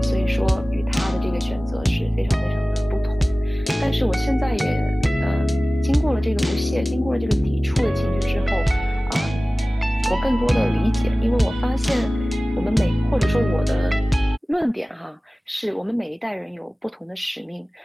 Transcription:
Already playing: fm bass A1, tine electric piano A3 B3 C#4 E4 G#4, lead electric guitar C#5
0.03 closed hi-hat
0.48 kick, closed hi-hat
0.93 tine electric piano A3 B3 C#4 E4 G#4, snare, closed hi-hat
1.41 closed hi-hat
1.86 fm bass A1, kick, closed hi-hat
2.30 fm bass G#1, tine electric piano A3 C4 D#4 F#4 G#4, kick, closed hi-hat
2.34 lead electric guitar D#5
2.76 closed hi-hat
3.21 kick, closed hi-hat
3.66 fm bass A1, tine electric piano A3 C4 D#4 F#4 A4, lead electric guitar G#5, closed hi-hat
3.70 snare
4.13 lead electric guitar F#5, closed hi-hat
4.59 fm bass G#1, lead electric guitar F#5, closed hi-hat
5.03 fm bass C#2, tine electric piano G#3 B3 C#4 E4 G#4, lead electric guitar E5, kick, closed hi-hat
5.49 closed hi-hat
5.94 kick, closed hi-hat
6.39 tine electric piano G#3 B3 C#4 E4 F#4, closed hi-hat
6.43 snare
6.86 closed hi-hat
7.31 fm bass C#2, kick, closed hi-hat
7.76 fm bass F#1, clean electric guitar F#3, tine electric piano A3 B3 C#4 E4 G#4, lead electric guitar C#5, kick, closed hi-hat
8.21 clean electric guitar B3, closed hi-hat
8.48 lead electric guitar E5
8.66 clean electric guitar A4, kick, closed hi-hat
8.71 lead electric guitar F#5
9.12 fm bass G#1, tine electric piano A3 B3 C#4 E4 G#5, clean electric guitar B3, lead electric guitar G#5, closed hi-hat
9.16 snare
9.58 clean electric guitar E4, closed hi-hat
9.82 lead electric guitar A5
10.03 fm bass E1, clean electric guitar A4, lead electric guitar B5, closed hi-hat
10.48 fm bass A1, tine electric piano A3 B3 C#4 E4 G#4, clean electric guitar A3, lead electric guitar G#5, kick, closed hi-hat
10.94 clean electric guitar C#4, closed hi-hat
11.40 clean electric guitar B4, kick, closed hi-hat
11.84 tine electric piano A3 B3 C#4 E4 G#4, clean electric guitar C#4, snare, closed hi-hat
12.31 clean electric guitar G#4, closed hi-hat
12.77 fm bass A1, clean electric guitar B4, kick, closed hi-hat
13.21 fm bass G#1, clean electric guitar G#3, tine electric piano C4 D#4 F#4 G#4 A4, lead electric guitar D#5, kick, closed hi-hat
13.67 clean electric guitar C4, closed hi-hat
13.92 lead electric guitar E5
14.12 clean electric guitar A4, lead electric guitar G#5, kick, closed hi-hat

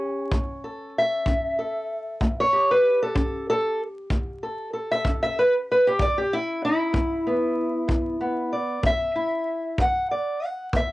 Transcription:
Already playing: steel-string acoustic guitar C#4 G4
0.31 steel-string acoustic guitar A3, kick
0.64 steel-string acoustic guitar A4
0.98 steel-string acoustic guitar E5
1.26 steel-string acoustic guitar C#4, kick
1.59 steel-string acoustic guitar A4
2.21 steel-string acoustic guitar A3, kick
2.40 steel-string acoustic guitar C#5
2.53 steel-string acoustic guitar G4
2.71 steel-string acoustic guitar B4
3.03 steel-string acoustic guitar A4
3.15 steel-string acoustic guitar C#4, kick
3.50 steel-string acoustic guitar A4
4.10 steel-string acoustic guitar A3, kick
4.43 steel-string acoustic guitar A4
4.73 steel-string acoustic guitar A4
4.92 steel-string acoustic guitar E5
5.05 steel-string acoustic guitar C#4, kick
5.23 steel-string acoustic guitar E5
5.39 steel-string acoustic guitar B4
5.71 steel-string acoustic guitar B4
5.87 steel-string acoustic guitar G4
5.99 steel-string acoustic guitar G#2 D5, kick
6.18 steel-string acoustic guitar G4
6.33 steel-string acoustic guitar E4
6.65 steel-string acoustic guitar E4
6.93 steel-string acoustic guitar B3, kick
7.27 steel-string acoustic guitar B3
7.88 steel-string acoustic guitar G#2, kick
8.21 steel-string acoustic guitar B3
8.53 steel-string acoustic guitar D5
8.83 steel-string acoustic guitar B3 E5, kick
9.16 steel-string acoustic guitar E4
9.78 steel-string acoustic guitar E3 F#5, kick
10.11 steel-string acoustic guitar D5
10.45 steel-string acoustic guitar F#5
10.73 steel-string acoustic guitar B3 E5, kick

